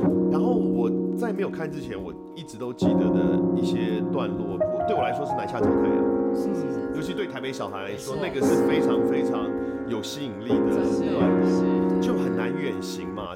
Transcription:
0.02 F#3 C#4 D#4
0.08 F4 A#4
2.81 F#3 C#4 D#4
2.87 F3 C5
4.60 D#5
4.80 F5
4.96 F#5
5.29 G#5
5.60 G#3 C4 C#4
5.66 F4 A#4
8.41 G#3 C4 C#4
8.47 F4 A#4
10.49 G#3 C4 C#4 F4 A#4
11.20 F#3 C#4 D#4
11.25 F4 A#4

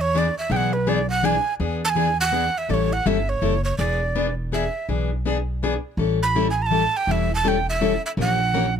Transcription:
Already playing: E2
0.01 C#5
0.15 E3 B3 D4 G#4 D5
0.38 E5
0.50 B1 E3 B3 D4 G#4 G5
0.56 F#5
0.73 B4
0.87 E3 B3 D4 G#4 D5
1.10 F#5
1.23 E3 B3 D4 G#4 G#5
1.60 E2 E3 B3 D4 G#4
1.85 A5
1.90 G#5
1.95 E3 B3 D4 G#4
2.21 F#5
2.32 E3 B3 D4 G#4
2.58 E5
2.69 A1 E3 G3 C#4 E4 A4 D5
2.74 C#5
2.93 F#5
3.06 G1 E3 G3 C#4 E4 A4 E5
3.29 C#5
3.41 F#1 E3 G3 C#4 E4 A4
3.65 C#5
3.78 E1 E3 B3 D4 G#4 D5
4.15 E3 B3 D4 G#4
4.52 E3 B3 D4 G#4 E5
4.89 B1 E3 B3 D4 G#4
5.25 E3 B3 D4 G#4
5.63 E3 B3 D4 G#4
5.97 A1 E3 G3 C#4 E4 A4
6.23 B5
6.35 E3 G3 C#4 E4 A4
6.50 G#5
6.62 A#5
6.66 A5
6.71 E3 G3 C#4 E4 A4
6.97 G5
7.07 E1 E3 G3 C#4 E4 A4
7.11 E5
7.35 A5
7.44 E3 G3 C#4 E4 A4
7.48 G5
7.69 E5
7.81 E3 G3 C#4 E4 A4
8.06 E5
8.17 A#1 E3 A#3 C#4 G4 A#4 F#5
8.54 E3 A#3 C#4 G4 A#4

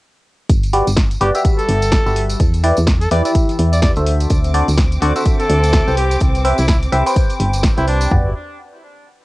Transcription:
0.49 G1, kick, closed hi-hat, tambourine
0.63 closed hi-hat, tambourine
0.73 G3 F#4 G4 B4 D5, open hi-hat
0.87 G1, closed hi-hat, tambourine
0.97 kick, snare, closed hi-hat
1.11 closed hi-hat, tambourine
1.21 G1 G3 F#4 G4 B4 D5, open hi-hat
1.35 G3 F#4 G4 B4 E5, closed hi-hat, tambourine
1.45 kick, closed hi-hat, tambourine
1.59 A4, closed hi-hat, tambourine
1.69 G1, open hi-hat
1.82 closed hi-hat, tambourine
1.92 kick, snare, closed hi-hat, tambourine
2.06 G1 G3 F#4 G4 B4 E5, tambourine
2.16 open hi-hat
2.30 closed hi-hat, tambourine
2.40 E2, kick, closed hi-hat, tambourine
2.54 closed hi-hat, tambourine
2.64 E3 E4 G4 B4 D5, open hi-hat
2.77 E2, closed hi-hat, tambourine
2.87 kick, snare, closed hi-hat, tambourine
3.02 A4, closed hi-hat, tambourine
3.11 E2 E3 E4 G4 B4 D5, open hi-hat
3.25 E3 E4 G4 B4 D5 E5, open hi-hat, tambourine
3.35 kick, closed hi-hat, tambourine
3.49 closed hi-hat, tambourine
3.59 E2, open hi-hat
3.73 D5, closed hi-hat, tambourine
3.82 D5, kick, snare, closed hi-hat, tambourine
3.96 D2 D3 F#4 A4 C5 E5, closed hi-hat, tambourine
4.07 open hi-hat
4.20 closed hi-hat, tambourine
4.30 D2 C4 D6, kick, closed hi-hat, tambourine
4.44 closed hi-hat, tambourine
4.54 D3 F#4 A4 C5 D5, open hi-hat
4.68 D2, closed hi-hat, tambourine
4.77 kick, snare, closed hi-hat, tambourine
4.92 closed hi-hat, tambourine
5.02 D2 D3 F#4 A4 C5 D5, open hi-hat
5.16 D3 F#4 A4 C5 E5, closed hi-hat, tambourine
5.25 kick, closed hi-hat, tambourine
5.40 A4, closed hi-hat, tambourine
5.50 D2, open hi-hat
5.63 closed hi-hat, tambourine
5.73 kick, snare, closed hi-hat, tambourine
5.87 C2 C4 G4 B4 C5 G5, tambourine
5.97 G4, open hi-hat
6.11 closed hi-hat, tambourine
6.20 C2, kick, closed hi-hat, tambourine
6.35 closed hi-hat, tambourine
6.45 C4 G4 B4 C5 E5, open hi-hat
6.58 C2 E4, closed hi-hat, tambourine
6.68 E4, kick, snare, closed hi-hat, tambourine
6.83 closed hi-hat, tambourine
6.92 C2 C4 G4 B4 C5 E5, open hi-hat
7.06 C4 G4 B4 C5 G5, open hi-hat, tambourine
7.16 kick, closed hi-hat, tambourine
7.30 closed hi-hat, tambourine
7.40 G1, open hi-hat
7.53 closed hi-hat, tambourine
7.63 kick, snare, closed hi-hat, tambourine
7.77 C2 C4 E4 G4 B4 C5 G5, closed hi-hat, tambourine
7.88 D4, open hi-hat
8.01 closed hi-hat, tambourine
8.11 G1 F#4 G4 B4 D5, kick, floor tom

